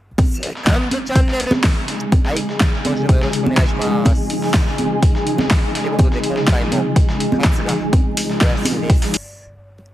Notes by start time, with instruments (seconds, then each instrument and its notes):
0.18 ambient pad C#3 F3 G#3 D#4 G#4, kick, closed hi-hat, high conga
0.43 closed hi-hat
0.55 snare
0.67 kick, snare, closed hi-hat
0.80 snare
0.91 closed hi-hat, high conga
1.15 kick, closed hi-hat
1.28 snare
1.40 closed hi-hat
1.51 snare, high conga
1.64 kick, snare, open hi-hat
1.88 snare, closed hi-hat
2.12 kick, closed hi-hat, high conga
2.25 snare
2.36 closed hi-hat
2.49 snare
2.60 kick, snare, closed hi-hat
2.73 snare
2.85 closed hi-hat, high conga
3.09 kick, closed hi-hat
3.21 snare
3.33 closed hi-hat
3.46 high conga
3.57 kick, snare, closed hi-hat
3.82 closed hi-hat
4.05 kick, closed hi-hat, high conga
4.30 closed hi-hat
4.42 snare
4.54 kick, snare, closed hi-hat
4.67 snare
4.78 closed hi-hat, high conga
5.03 kick, closed hi-hat
5.15 snare
5.27 closed hi-hat
5.38 snare, high conga
5.51 kick, snare, open hi-hat
5.75 snare, closed hi-hat
5.99 kick, closed hi-hat, high conga
6.12 snare
6.24 closed hi-hat
6.36 snare
6.47 kick, snare, closed hi-hat
6.60 snare
6.72 closed hi-hat, high conga
6.96 kick, closed hi-hat
7.09 snare
7.20 closed hi-hat
7.32 high conga
7.44 kick, snare, closed hi-hat
7.69 closed hi-hat
7.93 ambient pad C#2 C3 G#4, kick, closed hi-hat, high conga
8.17 closed hi-hat, open hi-hat
8.30 snare
8.41 kick, snare, closed hi-hat
8.54 snare
8.65 closed hi-hat, open hi-hat, high conga
8.90 kick, closed hi-hat
9.02 snare, open hi-hat
9.14 closed hi-hat, open hi-hat